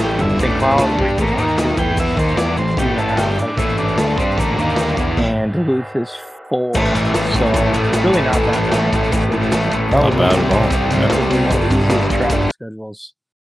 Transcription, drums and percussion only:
0.09 shaker
0.19 floor tom, shaker
0.29 shaker
0.39 kick, crash, shaker
0.49 shaker
0.60 shaker
0.71 shaker
0.78 snare, crash, shaker
0.89 shaker
0.99 kick
1.08 shaker
1.18 kick, crash, shaker
1.38 shaker
1.48 shaker
1.58 snare, crash, shaker
1.68 shaker
1.77 kick, shaker
1.97 kick, crash, shaker
2.09 shaker
2.17 kick, shaker
2.29 shaker
2.38 snare, crash, shaker
2.57 shaker
2.68 shaker
2.77 kick, crash, shaker
2.98 shaker
3.09 shaker
3.17 snare, crash, shaker
3.30 shaker
3.39 shaker
3.58 kick, crash, shaker
3.69 shaker
3.78 shaker
3.88 shaker
3.98 snare, crash, shaker
4.09 shaker
4.17 kick, shaker
4.31 shaker
4.38 kick, crash, shaker
4.59 shaker
4.69 shaker
4.76 snare, crash, shaker
4.89 shaker
4.97 kick, shaker
5.17 kick, crash
6.74 kick, crash, shaker
6.86 shaker
6.95 ride, shaker
7.05 shaker
7.14 snare, ride, shaker
7.34 kick, ride, shaker
7.46 shaker
7.54 kick, ride, shaker
7.74 ride, shaker
7.84 shaker
7.93 snare, ride, shaker
8.14 ride, shaker
8.33 kick, ride, shaker
8.43 shaker
8.53 ride, shaker
8.64 shaker
8.72 snare, ride, shaker
8.93 kick, ride, shaker
9.04 shaker
9.12 kick, ride, shaker
9.32 ride, shaker
9.43 shaker
9.52 snare, ride, shaker
9.63 shaker
9.71 ride, shaker
9.91 kick, crash, shaker
10.04 shaker
10.11 ride, shaker
10.31 snare, ride, shaker
10.51 kick, ride, shaker
10.63 shaker
10.70 kick, ride, shaker
10.90 ride, shaker
11.02 shaker
11.10 snare, ride, shaker
11.22 shaker
11.30 ride, shaker
11.50 kick, ride, shaker
11.61 shaker
11.70 kick, ride, shaker
11.80 shaker
11.90 snare, ride, shaker
12.00 shaker
12.10 kick, ride, shaker
12.21 shaker
12.29 kick, ride, shaker
12.42 shaker

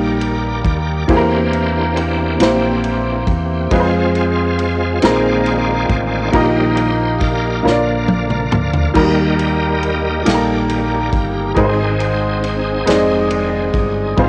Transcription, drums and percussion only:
0.21 ride
0.65 kick, ride
1.09 kick, ride
1.53 ride
1.97 ride
2.40 snare, ride
2.84 ride
3.27 kick, ride
3.71 kick, ride
4.15 ride
4.59 ride
5.02 snare, ride
5.46 ride
5.90 kick, ride
6.33 kick, ride
6.77 ride
7.21 kick, ride
7.67 snare
8.08 high tom
8.30 mid tom
8.52 mid tom
8.73 floor tom
8.95 kick, crash
9.39 ride
9.83 ride
10.26 snare, ride
10.70 ride
11.13 kick, ride
11.57 kick, ride
12.00 ride
12.44 ride
12.87 snare, ride
13.30 ride
13.74 kick, ride
14.17 kick, ride

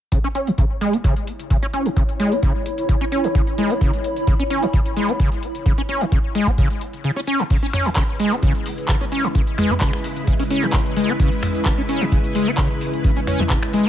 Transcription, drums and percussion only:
0.12 kick, closed hi-hat
0.24 closed hi-hat
0.35 closed hi-hat
0.47 closed hi-hat
0.58 kick, closed hi-hat
0.81 closed hi-hat
0.93 closed hi-hat
1.04 kick, closed hi-hat
1.16 closed hi-hat
1.27 closed hi-hat
1.40 closed hi-hat
1.50 kick, closed hi-hat
1.63 closed hi-hat
1.73 closed hi-hat
1.86 closed hi-hat
1.97 kick, closed hi-hat
2.09 closed hi-hat
2.20 closed hi-hat
2.32 closed hi-hat
2.43 kick, closed hi-hat
2.66 closed hi-hat
2.78 closed hi-hat
2.89 kick, closed hi-hat
3.01 closed hi-hat
3.12 closed hi-hat
3.24 closed hi-hat
3.35 kick, closed hi-hat
3.47 closed hi-hat
3.58 closed hi-hat
3.70 closed hi-hat
3.81 kick, closed hi-hat
3.93 closed hi-hat
4.04 closed hi-hat
4.16 closed hi-hat
4.27 kick, closed hi-hat
4.50 closed hi-hat
4.63 closed hi-hat
4.73 kick, closed hi-hat
4.86 closed hi-hat
4.97 closed hi-hat
5.09 closed hi-hat
5.20 kick, closed hi-hat
5.32 closed hi-hat
5.43 closed hi-hat
5.55 closed hi-hat
5.66 kick, closed hi-hat
5.78 closed hi-hat
5.89 closed hi-hat
6.01 closed hi-hat
6.12 kick, closed hi-hat
6.35 closed hi-hat
6.47 kick, closed hi-hat
6.58 kick, closed hi-hat
6.70 closed hi-hat
6.81 closed hi-hat
6.93 closed hi-hat
7.04 closed hi-hat
7.16 closed hi-hat
7.27 closed hi-hat
7.39 closed hi-hat
7.50 kick, closed hi-hat, crash
7.63 closed hi-hat
7.73 finger snap, mid tom, open hi-hat
7.86 closed hi-hat
7.96 kick, clap, closed hi-hat
8.20 open hi-hat
8.32 closed hi-hat
8.43 kick, closed hi-hat
8.55 closed hi-hat
8.66 open hi-hat
8.78 closed hi-hat
8.88 kick, clap, closed hi-hat
9.01 closed hi-hat
9.12 open hi-hat
9.24 closed hi-hat
9.35 kick, closed hi-hat
9.47 closed hi-hat
9.58 finger snap, mid tom, open hi-hat
9.70 closed hi-hat, mid tom
9.81 kick, clap, closed hi-hat
9.93 finger snap
10.04 open hi-hat
10.16 closed hi-hat
10.27 kick, closed hi-hat
10.40 open hi-hat
10.50 open hi-hat
10.63 closed hi-hat
10.73 kick, clap, closed hi-hat
10.86 closed hi-hat
10.97 open hi-hat
11.09 closed hi-hat
11.20 kick, closed hi-hat
11.32 closed hi-hat
11.43 finger snap, mid tom, open hi-hat
11.55 closed hi-hat
11.65 kick, clap, closed hi-hat
11.89 open hi-hat
12.01 closed hi-hat
12.12 kick, closed hi-hat
12.24 closed hi-hat
12.35 open hi-hat
12.47 closed hi-hat
12.58 kick, clap, closed hi-hat
12.70 closed hi-hat
12.81 open hi-hat
12.93 closed hi-hat
13.04 kick, closed hi-hat
13.16 closed hi-hat
13.27 finger snap, mid tom, open hi-hat
13.39 closed hi-hat, mid tom
13.50 kick, clap, closed hi-hat
13.63 finger snap
13.73 open hi-hat

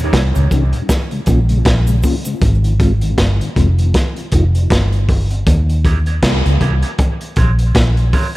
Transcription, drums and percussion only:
0.13 kick, snare, closed hi-hat
0.35 closed hi-hat, cabasa
0.51 kick, closed hi-hat, cabasa
0.73 closed hi-hat
0.89 kick, snare, closed hi-hat, cabasa
1.11 closed hi-hat
1.26 kick, closed hi-hat, cabasa
1.49 closed hi-hat
1.65 kick, snare, closed hi-hat
1.87 closed hi-hat, cabasa
2.03 kick, open hi-hat, cabasa
2.25 closed hi-hat, cabasa
2.42 kick, closed hi-hat
2.64 closed hi-hat
2.80 kick, closed hi-hat
3.01 closed hi-hat
3.18 kick, snare, closed hi-hat
3.41 closed hi-hat
3.56 kick, closed hi-hat
3.78 closed hi-hat
3.94 kick, snare, closed hi-hat
4.16 closed hi-hat
4.32 kick, closed hi-hat
4.55 closed hi-hat
4.70 kick, snare, closed hi-hat
4.93 closed hi-hat
5.09 kick, open hi-hat
5.31 closed hi-hat
5.47 kick, closed hi-hat
5.70 closed hi-hat
5.85 kick, closed hi-hat
6.06 closed hi-hat
6.23 kick, snare, closed hi-hat
6.46 closed hi-hat
6.61 kick, closed hi-hat
6.83 closed hi-hat
6.99 kick, closed hi-hat
7.21 closed hi-hat
7.36 kick, closed hi-hat
7.59 closed hi-hat
7.75 kick, snare, closed hi-hat
7.97 closed hi-hat
8.13 kick, open hi-hat

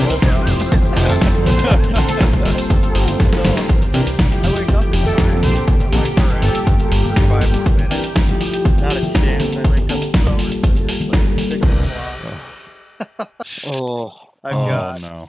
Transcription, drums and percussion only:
0.09 closed hi-hat, tambourine, shaker
0.22 kick, snare, closed hi-hat, tambourine, shaker
0.35 closed hi-hat, high conga, low conga, shaker
0.47 open hi-hat, tambourine
0.59 closed hi-hat, tambourine, shaker
0.72 kick, closed hi-hat, tambourine, high conga, shaker
0.85 shaker
0.96 open hi-hat, tambourine
1.09 closed hi-hat, tambourine, high conga, shaker
1.21 kick, snare, closed hi-hat, shaker
1.35 shaker
1.46 open hi-hat, tambourine, high conga
1.59 closed hi-hat, tambourine, shaker
1.71 kick, closed hi-hat, shaker
1.83 closed hi-hat, high conga, shaker
1.95 open hi-hat, tambourine
2.08 closed hi-hat, tambourine, shaker
2.19 kick, snare, closed hi-hat, tambourine, shaker
2.33 kick, closed hi-hat, high conga, low conga, shaker
2.45 open hi-hat, tambourine
2.58 closed hi-hat, tambourine, shaker
2.70 kick, closed hi-hat, tambourine, high conga, shaker
2.83 closed hi-hat, shaker
2.95 open hi-hat, tambourine
3.07 closed hi-hat, tambourine, high conga, shaker
3.20 kick, snare, closed hi-hat, shaker
3.33 snare, shaker
3.45 snare, open hi-hat, tambourine, high conga
3.57 snare, closed hi-hat, tambourine, shaker
3.69 kick, closed hi-hat, shaker
3.82 closed hi-hat, high conga, shaker
3.93 open hi-hat, tambourine
4.06 closed hi-hat, tambourine, shaker
4.19 kick, snare, closed hi-hat, shaker
4.31 closed hi-hat, high conga, low conga, shaker
4.43 open hi-hat, tambourine
4.56 closed hi-hat, tambourine, shaker
4.68 kick, closed hi-hat, tambourine, high conga, shaker
4.81 closed hi-hat, shaker
4.93 open hi-hat, tambourine
5.05 tambourine, high conga, shaker
5.18 kick, snare, closed hi-hat, shaker
5.31 shaker
5.43 open hi-hat, tambourine, high conga
5.55 closed hi-hat, tambourine, shaker
5.68 kick, closed hi-hat, shaker
5.80 closed hi-hat, high conga, shaker
5.93 open hi-hat, tambourine
6.05 closed hi-hat, tambourine, shaker
6.17 kick, snare, closed hi-hat, shaker
6.30 closed hi-hat, high conga, low conga, shaker
6.42 open hi-hat, tambourine
6.55 closed hi-hat, tambourine, shaker
6.67 kick, closed hi-hat, tambourine, high conga, shaker
6.80 closed hi-hat, shaker
6.92 open hi-hat, tambourine
7.05 tambourine, high conga, shaker
7.16 kick, snare, closed hi-hat, shaker
7.30 shaker
7.40 open hi-hat, tambourine, high conga
7.54 closed hi-hat, tambourine, shaker
7.66 kick, closed hi-hat, shaker
7.79 closed hi-hat, high conga, shaker
7.91 open hi-hat, tambourine
8.03 closed hi-hat, tambourine, shaker
8.16 kick, snare, closed hi-hat, shaker
8.28 closed hi-hat, high conga, low conga, shaker
8.40 open hi-hat, tambourine
8.53 closed hi-hat, shaker
8.65 kick, closed hi-hat, tambourine, high conga, shaker
8.78 closed hi-hat, shaker
8.90 open hi-hat, tambourine
9.03 tambourine, high conga, shaker
9.15 kick, snare, closed hi-hat, shaker
9.28 shaker
9.40 open hi-hat, tambourine, high conga
9.52 closed hi-hat, tambourine, shaker
9.64 kick, closed hi-hat, shaker
9.77 closed hi-hat, high conga, shaker
9.89 open hi-hat, tambourine
10.02 closed hi-hat, tambourine, shaker
10.14 kick, snare, closed hi-hat, shaker
10.26 kick, closed hi-hat, high conga, low conga, shaker
10.38 open hi-hat, tambourine
10.51 closed hi-hat, tambourine, shaker
10.63 kick, closed hi-hat, tambourine, high conga, shaker
10.77 closed hi-hat, shaker
10.88 open hi-hat, tambourine
11.00 closed hi-hat, tambourine, high conga, shaker
11.13 kick, snare, closed hi-hat, tambourine, shaker
11.27 shaker
11.37 open hi-hat, tambourine, high conga
11.51 closed hi-hat, tambourine, shaker
11.63 kick, crash

